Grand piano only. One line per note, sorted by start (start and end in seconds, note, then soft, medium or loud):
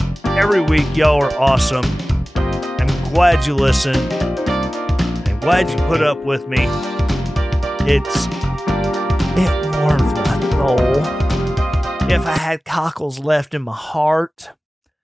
0.00 0.21 A#3 medium
0.00 0.22 D4 medium
0.00 0.22 F4 medium
0.00 0.22 G4 medium
0.24 2.31 A#3 medium
0.24 2.32 D4 medium
0.24 2.32 F4 medium
0.24 2.33 G4 medium
2.35 4.42 A#3 medium
2.35 4.43 C4 medium
2.35 3.91 F4 medium
2.35 3.92 G4 medium
3.94 4.10 D#4 medium
3.94 4.10 C5 medium
4.10 4.20 G4 medium
4.10 4.20 D#5 medium
4.21 4.36 F4 medium
4.21 4.36 D5 medium
4.37 4.46 D#4 medium
4.37 4.62 C5 medium
4.46 5.50 A#3 medium
4.46 5.50 D4 medium
4.46 5.50 D#4 medium
4.46 5.51 F4 medium
5.51 6.55 G#3 medium
5.51 6.55 C4 medium
5.51 6.55 D4 medium
5.51 6.56 F4 medium
6.56 8.63 G3 medium
6.56 8.63 A#3 medium
6.56 8.64 D4 medium
6.56 8.64 F4 medium
8.67 9.96 G3 medium
8.67 9.97 A#3 medium
8.67 9.97 D4 medium
8.67 9.97 F4 medium
9.99 10.76 G3 medium
9.99 10.07 G#3 soft
9.99 10.26 D4 medium
9.99 10.26 F4 medium
10.06 10.29 A#3 medium
10.42 10.52 A#3 medium
10.42 10.51 G4 medium
10.52 10.68 D4 medium
10.52 10.67 A#4 medium
10.68 10.78 F4 medium
10.68 10.93 D5 medium
10.78 12.38 G3 medium
10.78 12.38 A#3 medium
10.78 12.38 C4 medium
10.78 12.38 F4 medium